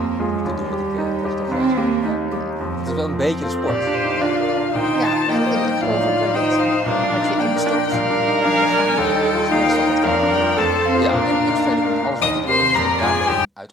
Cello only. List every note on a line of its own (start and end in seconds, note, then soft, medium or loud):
0.00 0.21 A#3 soft
0.19 0.47 G#3 soft
0.46 1.50 G3 medium
1.51 1.78 C4 medium
1.77 2.03 A#3 medium
2.04 2.12 A3 medium
2.32 2.40 G3 soft
2.60 3.12 F3 soft
3.69 4.71 D3 soft
4.76 5.31 D#3 soft
5.30 5.55 F3 soft
5.56 5.64 G3 soft
5.82 6.07 F3 soft
6.08 6.16 D3 soft
6.35 6.60 D#3 soft
6.60 6.68 F3 soft
6.86 7.11 G3 soft
7.12 7.94 F3 soft
7.92 8.47 G3 soft
8.46 8.73 F3 soft
8.71 9.53 G3 soft
9.51 10.06 A#3 soft
10.05 10.31 F3 soft
10.31 10.39 G3 soft
10.57 10.65 A3 soft
10.85 11.12 C4 soft
11.13 11.61 A#3 soft
11.67 11.92 A#3 soft
11.94 12.02 A3 soft
12.20 12.46 D#3 medium
12.47 12.74 C3 soft
12.76 12.84 A#2 soft
13.02 13.10 G#2 soft
13.29 13.45 G2 medium